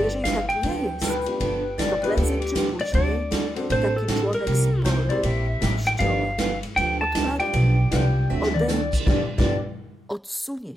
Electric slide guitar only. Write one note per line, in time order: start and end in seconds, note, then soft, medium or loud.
0.00 0.26 D5 loud
0.24 0.48 F5 loud
0.49 2.54 G5 loud
2.81 2.94 D5 medium
2.95 3.53 D5 loud
3.72 3.96 C5 medium
3.96 4.34 A4 medium
4.34 4.82 A#4 medium
5.87 5.92 G5 medium
5.99 6.58 F5 medium
6.76 7.01 G5 medium
7.01 7.39 A5 medium
7.40 7.88 G5 medium